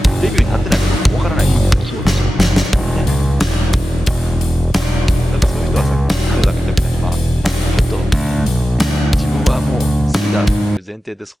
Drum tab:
HH |o---o---o-------|o-o-o-o-o-o-o-o-|o-o-o-o-o-o-o-o-|o-o-o-o-o-o-o-o-|
SD |----o-------o-oo|----o-------o---|----o-------o---|----o-------o---|
BD |o-o---o---o-----|o-----o-o-----o-|o-----o-o-----o-|o-----o-o-----o-|